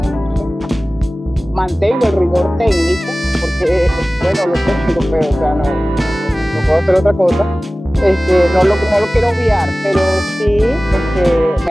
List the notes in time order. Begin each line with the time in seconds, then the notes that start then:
0.03 A1 D3 G3 C4 D4, kick, closed hi-hat
0.13 E4
0.36 kick, closed hi-hat
0.60 A1, snare
0.69 A1, snare, closed hi-hat
1.01 kick, closed hi-hat
1.25 B1
1.36 A1, kick, closed hi-hat
1.68 E2, closed hi-hat
1.91 G3 C4 E4 B4
2.01 D#2 D#3 G#3 C#4 F4, snare, closed hi-hat
2.34 D#3 G#3 C#4 D#4, snare, closed hi-hat
2.67 D2 D3 G3 C4 E4, kick, closed hi-hat
2.71 E5
3.01 D5, closed hi-hat
3.24 C2
3.33 snare, closed hi-hat
3.64 C5, closed hi-hat
3.68 C2 B4
3.87 F3 C4 E4 G4, kick
4.01 A1, snare
4.20 E2 C3 A3 E4, snare
4.34 F3 C4 E4 G4 A4, snare
4.53 C2 C3 B3 E4 G4, snare
4.65 A1 D3 G3 C4 E4 B4, snare
4.88 snare
4.98 G#1 D3 G3 C4 G4, snare
5.21 snare
5.31 A1 C3 D3 G3 C4 E4 B4, kick, closed hi-hat
5.64 G3 C4 E4 B4, kick, closed hi-hat
5.97 G3 C4 E4 A4 B4, snare, closed hi-hat
6.29 A1, kick, closed hi-hat
6.33 G4
6.53 A2
6.64 E2, kick, closed hi-hat
6.96 D2 D3 G3 C4 E4, closed hi-hat
7.28 D#2 C#3 D#3 F#3 G#3 A#3 C#4 F4 G#4, snare, closed hi-hat
7.62 snare, closed hi-hat
7.85 C#2
7.95 D2 C3 D3 G3 A3 C4 E4 C5, kick, closed hi-hat
8.28 E3 B3 D#4 F#4, closed hi-hat
8.43 F3 C4 E4 G4
8.61 F3 C4 E4 G4, snare, closed hi-hat
8.65 B4
8.94 F2, snare, closed hi-hat
9.14 F2, kick
9.28 A4, closed hi-hat
9.48 kick
9.60 D3 G3 C4 D4, closed hi-hat
9.93 E2 E3 G#3 B3 D4 G#4 D5, snare, closed hi-hat
10.27 snare, closed hi-hat
10.47 G#1, kick
10.59 A1 D3 E3 G3 C4 E4 G4 B4, kick, closed hi-hat
10.91 F#3 B3 D#4 A#4, kick, closed hi-hat
11.05 G3 C4 E4 B4
11.15 snare
11.25 G3 C4 E4 B4, snare, closed hi-hat
11.57 A1 C5, kick, snare, closed hi-hat